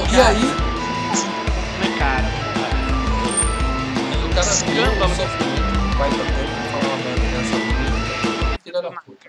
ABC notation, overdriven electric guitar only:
X:1
M:4/4
L:1/8
Q:1/4=168
K:Em
V:1 name="Overdriven electric guitar" clef=bass
G,, E,, D, E,,3 G,, z | A,,3 C, A,, D,2 C,- | C, A,, G, A,, C,3 E, | E,,3 G,, E,, A,,2 G,,- |
G,, E,, D, E,,3 G,, z | A,,3 C, A,, D,2 C, |]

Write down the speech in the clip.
Bom, e Cara, aí É muito sensação, né, cara? Porra. é, o cara vê o escândalo. sofrimento que o pai tá tendo e vai falar uma merda dessa no meio do velório. É um filho da puta.